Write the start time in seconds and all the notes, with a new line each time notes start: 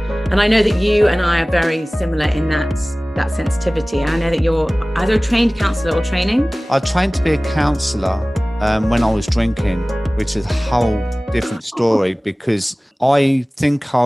Already playing: G#1 G#3 G#4 A#4 B4
0.09 G#3 G#4 A#4 B4 C#5
0.26 kick
0.71 A#1 D#5, kick, snare
0.87 C#5
1.00 B1 B3 B4 D#5 F#5
1.48 B1 C#5
1.63 snare
1.93 B1 D#5
2.23 C#2 C#3 C#4 F4 D#5, kick
2.53 C#3 C#4 F4 D#5
2.71 kick
3.16 C#2 C#5
3.32 D#5
3.45 A#1 A#3 A#4 C#5 F5, kick
3.93 G#1 A#4
4.08 cross-stick, snare
4.38 A#1, kick
4.68 G#1 G#3 G#4 A#4 B4, kick, closed hi-hat
4.98 G#3 G#4 A#4 B4 C#5, closed hi-hat
5.16 kick
5.30 closed hi-hat
5.61 A#1 D#5, kick, snare, closed hi-hat
5.77 C#5
5.90 B1 B3 B4 D#5 F#5, closed hi-hat
6.22 closed hi-hat
6.38 B1 C#5
6.53 snare, closed hi-hat
6.83 B1 D#5, closed hi-hat
7.13 C#2 C#3 C#4 F4 D#5, kick, closed hi-hat
7.43 C#3 C#4 F4 C#5 D#5, closed hi-hat
7.61 kick
7.75 closed hi-hat
8.06 C#2 D#5, closed hi-hat
8.22 C#5
8.35 A#1 A#3 A#4 C#5 F5, kick, closed hi-hat
8.67 closed hi-hat
8.83 G#1 C#5
8.97 snare, closed hi-hat
9.28 A#1, kick, closed hi-hat
9.57 G#1 G#3 G#4 A#4 B4, kick, closed hi-hat
9.88 G#3 G#4 A#4 B4 C#5, closed hi-hat
10.05 kick
10.20 closed hi-hat
10.50 A#1 D#5, kick, snare, closed hi-hat
10.67 C#5
10.80 B1 B3 B4 D#5 F#5, closed hi-hat
11.12 closed hi-hat
11.28 B1 C#5
11.42 snare, closed hi-hat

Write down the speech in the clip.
And I know that you and I are very similar in that that sensitivity. And I know that you're either a trained counselor or training. I trained to be a counselor um, when I was drinking, which is a whole different story because I think I